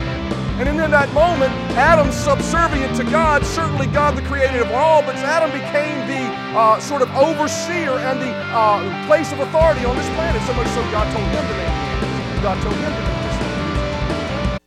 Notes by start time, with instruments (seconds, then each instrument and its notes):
Already playing: picked electric bass C2, overdriven electric guitar C3 G3 C4, lead electric guitar E4 E5
0.14 picked electric bass C2, overdriven electric guitar C3 G3
0.31 picked electric bass C2, overdriven electric guitar C3 G3, snare, crash
0.48 picked electric bass G1, overdriven electric guitar C3 G3, kick
0.66 picked electric bass C2, overdriven electric guitar C3 G3, kick, crash
0.83 picked electric bass C2, overdriven electric guitar C3 G3, distorted electric guitar C4
1.00 picked electric bass A1, overdriven electric guitar C3 G3, distorted electric guitar C4, snare, crash
1.18 picked electric bass A#1, overdriven electric guitar A#2 F3 A#3, kick
1.35 picked electric bass A#1, overdriven electric guitar A#2 F3 A#3, lead electric guitar C4 C5, crash
1.54 picked electric bass A#1, overdriven electric guitar A#2 F3
1.70 picked electric bass A#1, overdriven electric guitar A#2 F3, snare, crash
1.87 overdriven electric guitar A#2 F3, lead electric guitar A#3 A#4, kick
2.04 picked electric bass F2, overdriven electric guitar A#2 F3, lead electric guitar D4 D5, kick, crash
2.08 distorted electric guitar A#3
2.22 picked electric bass A#1, overdriven electric guitar A#2 F3, distorted electric guitar A#3
2.39 picked electric bass A#1, overdriven electric guitar A#2 F3, snare, crash
2.56 picked electric bass A#1, overdriven electric guitar A#2 F3 A#3, lead electric guitar F4 F5, kick
2.73 picked electric bass D#2, overdriven electric guitar D#3 A#3 D#4, lead electric guitar G4 G5, kick, crash
2.90 picked electric bass D#2, overdriven electric guitar D#3 A#3
3.07 picked electric bass D#2, overdriven electric guitar D#3 A#3, snare, crash
3.24 picked electric bass A#1, overdriven electric guitar D#3 A#3, kick
3.41 picked electric bass G1, overdriven electric guitar G2 D3 G3, kick, snare
3.59 picked electric bass G1, overdriven electric guitar G2 D3
3.76 picked electric bass C2, overdriven electric guitar G2 D3, mid tom
3.93 picked electric bass D2, overdriven electric guitar G2 D3 G3, floor tom
4.11 overdriven electric guitar C3 G3 C4
4.29 overdriven electric guitar C3 G3 C4
4.45 overdriven electric guitar C3 G3 C4, lead electric guitar C4 C5
4.62 overdriven electric guitar C3 G3 C4, lead electric guitar D4 D5
4.81 overdriven electric guitar C3 G3 C4
4.97 overdriven electric guitar C3 G3 C4
5.11 overdriven electric guitar C3, lead electric guitar C4 C5
5.16 overdriven electric guitar G3 C4
5.32 overdriven electric guitar C3 G3 C4
5.46 overdriven electric guitar C3, lead electric guitar C4 C5
5.50 overdriven electric guitar G3 C4
5.64 overdriven electric guitar C3 C4, lead electric guitar E5
5.68 overdriven electric guitar G3, lead electric guitar E4
5.84 overdriven electric guitar C3 G3 C4
6.00 overdriven electric guitar C3 G3 C4
6.16 overdriven electric guitar C3 G3 C4, lead electric guitar G4 G5
6.33 overdriven electric guitar C3 G3 C4, lead electric guitar G4 G5
6.51 overdriven electric guitar C3 G3 C4
6.69 overdriven electric guitar C3 G3 C4
6.87 overdriven electric guitar G2 D3 G3
7.03 overdriven electric guitar G2 D3 G3
7.21 overdriven electric guitar G2 D3 G3, lead electric guitar D4 D5
7.38 overdriven electric guitar G2 D3 G3, lead electric guitar E4 E5
7.55 overdriven electric guitar G2 D3 G3
7.72 overdriven electric guitar G2 D3 G3
7.81 lead electric guitar D5
7.89 overdriven electric guitar G2 D3 G3, lead electric guitar D4 D5
8.06 overdriven electric guitar G2 D3 G3
8.22 overdriven electric guitar G2 D3 G3, lead electric guitar D4
8.26 lead electric guitar D5
8.40 overdriven electric guitar G2 D3 G3, lead electric guitar F4 F5
8.57 overdriven electric guitar G2 D3 G3
8.74 overdriven electric guitar G2 D3 G3
8.91 overdriven electric guitar G2 D3 G3, lead electric guitar G4 G5
9.08 overdriven electric guitar G2 D3 G3, lead electric guitar G4 G5
9.25 overdriven electric guitar G2 D3 G3
9.42 overdriven electric guitar G2 D3 G3
9.61 picked electric bass C2, overdriven electric guitar C3 G3 C4, lead electric guitar G4 G5, kick, crash
9.78 picked electric bass C2, overdriven electric guitar C3 G3 C4, crash
9.87 kick
9.95 picked electric bass F2, overdriven electric guitar C3 G3 C4, lead electric guitar G4 G5, snare, crash
10.11 picked electric bass C2, overdriven electric guitar C3 G3 C4, crash
10.16 lead electric guitar A4 A5
10.28 picked electric bass C2, overdriven electric guitar C3 G3 C4, kick, crash
10.45 picked electric bass C2, overdriven electric guitar C3 G3 C4, lead electric guitar G4 G5, crash
10.56 kick
10.62 picked electric bass C2, overdriven electric guitar C3 G3 C4, lead electric guitar G4, snare, crash
10.66 lead electric guitar G5
10.80 picked electric bass F2, overdriven electric guitar C3 G3 C4, lead electric guitar F4 F5, crash
10.96 picked electric bass C2, overdriven electric guitar C3 G3 C4, lead electric guitar E5, kick, crash
11.02 lead electric guitar E4
11.15 picked electric bass C2, overdriven electric guitar C3 G3 C4, crash
11.25 kick
11.33 picked electric bass F2, overdriven electric guitar C3 G3 C4, lead electric guitar E4 E5, snare, crash
11.49 picked electric bass C2, overdriven electric guitar C3 G3 C4, crash
11.65 picked electric bass C2, overdriven electric guitar C3 G3 C4, kick, crash
11.70 lead electric guitar G4 G5
11.83 picked electric bass C2, overdriven electric guitar C3 G3 C4, crash
11.94 kick
12.02 picked electric bass C2, overdriven electric guitar C3 G3 C4, snare, crash
12.19 picked electric bass A#1, overdriven electric guitar C3 G3 C4, crash
12.36 picked electric bass B1, overdriven electric guitar G2 D3 G3, kick, crash
12.54 picked electric bass B1, overdriven electric guitar G2 D3 G3, crash
12.63 kick
12.71 picked electric bass E2, overdriven electric guitar G2 D3 G3, lead electric guitar D5, snare, crash
12.75 lead electric guitar D4
12.88 picked electric bass B1, overdriven electric guitar G2 D3 G3, lead electric guitar E4 E5, crash
13.06 picked electric bass B1, overdriven electric guitar G2 D3 G3, kick, crash
13.23 picked electric bass B1, overdriven electric guitar G2 D3 G3, crash
13.32 kick
13.41 picked electric bass B1, overdriven electric guitar G2 D3 G3, lead electric guitar D4 D5, snare, crash
13.58 picked electric bass E2, overdriven electric guitar G2 D3 G3, crash
13.75 picked electric bass B1, overdriven electric guitar G2 D3 G3, lead electric guitar D4 D5, kick, crash
13.92 picked electric bass B1, overdriven electric guitar G2 D3 G3, crash
14.02 kick
14.09 picked electric bass E2, overdriven electric guitar G2 D3 G3, lead electric guitar E4 E5, snare, crash
14.27 picked electric bass B1, overdriven electric guitar G2 D3 G3, lead electric guitar D4 D5, crash
14.44 picked electric bass B1, overdriven electric guitar G2 D3 G3, kick, crash